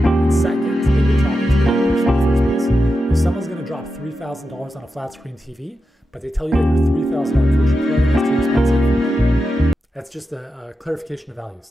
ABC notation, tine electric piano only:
X:1
M:4/4
L:1/16
Q:"Swing 16ths" 1/4=74
K:Ebmix
V:1 name="Tine electric piano"
[B,DFG]6 z2 [B,DFB]2 [B,DFG]4- [B,DFG] z | z16 | [B,DFG]6 z2 [B,DFG]2 [B,DFB]4- [B,DFB] z |]